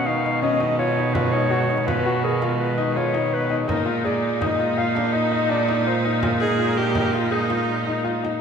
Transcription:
Already playing: string section B2 D#3 G#3, cello B2
0.06 grand piano D#4, clarinet F5
0.24 grand piano D#4
0.42 grand piano C#4, clarinet D#5, frame drum
0.60 grand piano D#4, frame drum
0.79 grand piano F4, clarinet C#5
0.97 grand piano D#4
1.14 grand piano F4, clarinet B4, frame drum
1.31 grand piano D#4, clarinet C#5
1.51 grand piano F#4, frame drum
1.69 grand piano D#4
1.87 grand piano F4, clarinet B4, frame drum
2.06 grand piano F#4, frame drum
2.24 grand piano G#4, clarinet A#4
2.42 grand piano F4, frame drum
2.60 clarinet B4
2.78 grand piano D#4
2.96 grand piano F4, clarinet C#5, frame drum
3.14 grand piano D#4, frame drum
3.33 clarinet B4
3.50 grand piano D#4
3.68 string section A#2 D#4, cello A#2, grand piano D#4, clarinet A#4, frame drum
3.86 grand piano F4
4.05 grand piano G#4, clarinet D5, frame drum
4.41 grand piano D#4, clarinet D#5, frame drum
4.59 grand piano F4, frame drum
4.77 grand piano F4, clarinet F5
4.95 grand piano D4, frame drum
5.13 grand piano D#4, clarinet D#5
5.32 grand piano D#4
5.49 grand piano D4, clarinet D5, frame drum
5.68 grand piano D#4, frame drum
5.86 grand piano F4, clarinet C5
6.05 grand piano D#4, clarinet A#4
6.22 string section G#3, grand piano F4, frame drum
6.40 grand piano D#4, viola G#4
6.59 grand piano F4, frame drum
6.77 grand piano D4, viola G4, frame drum
6.95 grand piano D#4, frame drum
7.13 viola F4, grand piano F4, frame drum
7.31 viola D#4, grand piano G#4
7.50 grand piano F4, frame drum
7.87 grand piano D#4
8.04 grand piano F4
8.23 grand piano D#4, frame drum

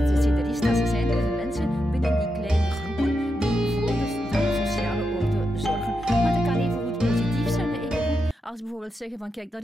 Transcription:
Already playing: upright bass C2, nylon-string guitar D3, twelve-string acoustic guitar D4, marimba C5
0.16 nylon-string guitar D4 G4 A#4
0.62 upright bass A#1, nylon-string guitar A#3, twelve-string acoustic guitar F4, marimba A#4
1.09 nylon-string guitar A#4 C5 D5, marimba C5
1.55 upright bass D2, nylon-string guitar F3
2.02 nylon-string guitar A#4 C5 F5, marimba D#5
2.49 upright bass D#2, nylon-string guitar D#3, twelve-string acoustic guitar G4
2.98 nylon-string guitar C#4 D#4 G5
3.41 upright bass A#1, nylon-string guitar A#3, twelve-string acoustic guitar G#4
3.87 nylon-string guitar C#4 D#4 G4, twelve-string acoustic guitar G4
4.31 upright bass G#1, nylon-string guitar G#3, twelve-string acoustic guitar F4, marimba D5
4.77 nylon-string guitar F4 G#4 C5, marimba C5
5.20 upright bass G#1, nylon-string guitar D#3
5.63 nylon-string guitar F4 G#4 C5, marimba G5
6.03 marimba G5
6.07 upright bass A#1, nylon-string guitar A#3, twelve-string acoustic guitar F4
6.12 marimba F5
6.54 nylon-string guitar F4 A#4 D#5
7.00 upright bass A#1, nylon-string guitar A#3, twelve-string acoustic guitar D4
7.45 nylon-string guitar F4 A#4 D5
7.91 upright bass D#2, nylon-string guitar D#3, twelve-string acoustic guitar D#4, marimba D#5

